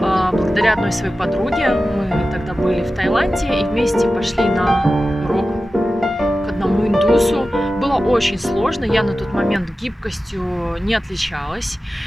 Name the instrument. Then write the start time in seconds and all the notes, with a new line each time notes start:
upright piano
Already playing: F3 G3 A3 D4 D#4
0.32 F3 G3 A3 D4 D#4
0.61 A#5
0.77 A#1 F5
1.23 G3 A#3 D4
1.52 F5
1.61 D5
1.66 G3 A#3 D4 D#5
2.11 D2 F5
2.57 F#3 A#3 C4 D4
3.03 F#3 A#3 C4 D4
3.33 F5
3.49 G2 D5
3.78 A#4
3.93 G3 A3 A#3 F4 A#4
4.38 G3 A3 A#3 F4 F5
4.67 G5
4.84 D2 D3
5.29 G3 A3 A#3 F4
5.73 G3 A3 A#3 F4
6.03 F5
6.19 G2 D5
6.64 G3 A3 A#3 F4
6.94 D5
7.08 G3 A3 A#3 F4 A#4
7.53 G2 B4
7.98 G3 B3 F4
8.44 G3 B3 F4
8.89 C2
9.34 A#3 C4 D4 D#4 F4